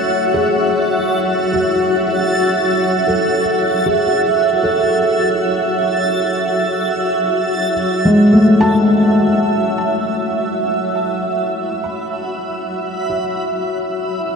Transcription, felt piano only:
0.00 1.72 A3 medium
0.34 3.41 G#4 medium
1.54 4.61 F#4 medium
3.08 4.01 A4 medium
3.86 4.79 G#4 medium
4.63 7.70 A4 medium
8.05 11.13 G#3 medium
8.33 11.40 A3 medium
8.61 11.68 A5 medium
11.84 14.35 B5 medium
13.10 14.35 F#4 medium

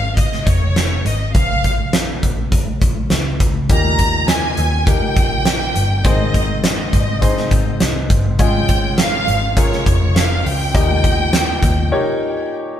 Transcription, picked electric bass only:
0.00 0.29 G#1 medium
0.47 1.01 F1 medium
1.05 1.32 G#1 medium
1.35 2.19 A#1 medium
2.23 2.78 A#1 medium
2.82 3.09 A#1 medium
3.11 3.38 C#2 medium
3.40 3.67 C#2 medium
3.69 4.54 D#2 medium
4.58 4.99 D#2 medium
5.17 5.71 A#1 medium
5.76 6.03 G1 medium
6.04 6.89 G#1 medium
6.94 7.48 G#1 medium
7.51 7.79 G#1 medium
7.81 8.08 C2 medium
8.10 8.37 G1 medium
8.39 9.23 G#1 medium
9.28 9.69 G#1 medium
9.86 10.41 F1 medium
10.45 10.72 C#2 medium
10.75 11.59 D#2 loud
11.63 11.90 D#2 medium

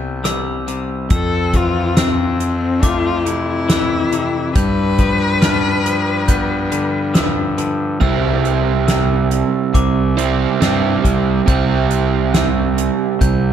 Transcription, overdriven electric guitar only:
8.00 10.14 C3 medium
8.00 10.15 G3 medium
8.00 10.17 C4 medium
8.00 10.17 E4 medium
10.17 10.59 C3 medium
10.17 10.58 G3 medium
10.17 10.61 C4 medium
10.17 10.62 E4 medium
10.60 11.44 C3 medium
10.60 11.45 G3 medium
10.60 11.48 C4 medium
10.60 11.48 E4 medium
11.46 13.52 C3 medium
11.46 13.52 G3 medium
11.46 13.52 C4 medium
11.46 13.52 E4 medium

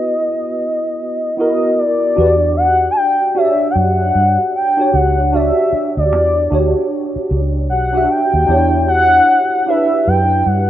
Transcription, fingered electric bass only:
2.18 2.88 E2 loud
3.76 4.10 F#2 medium
4.15 4.36 G2 medium
4.94 5.50 C#2 medium
5.73 muted fingered electric bass stroke soft
5.97 6.12 D2 medium
6.12 6.47 E2 loud
6.52 6.73 D2 medium
7.16 muted fingered electric bass stroke soft
7.31 7.70 C#2 medium
7.70 8.05 B1 loud
8.34 8.47 D#2 medium
8.49 9.19 E2 medium
10.07 10.42 F#2 medium
10.46 10.68 G2 medium

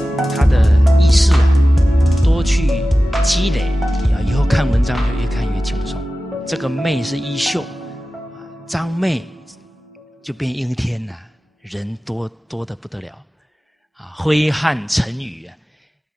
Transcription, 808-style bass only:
0.00 0.37 C#3 loud
0.41 0.63 C#2 loud
0.64 1.08 C#2 loud
1.10 1.75 C#2 loud
1.77 2.02 C#2 loud
2.00 2.22 E2 loud
2.23 2.59 F#1 loud
2.57 2.90 E1 loud
2.91 4.01 F#1 loud
4.05 4.27 F#1 loud
4.28 4.71 F#1 loud
4.73 5.83 F#1 loud

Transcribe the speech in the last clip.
它的意思啊，多去积累，啊，以后看文章就越看越轻松。这个妹是衣袖啊，张妹就变阴天了，人多多的不得了啊，挥汗成雨啊，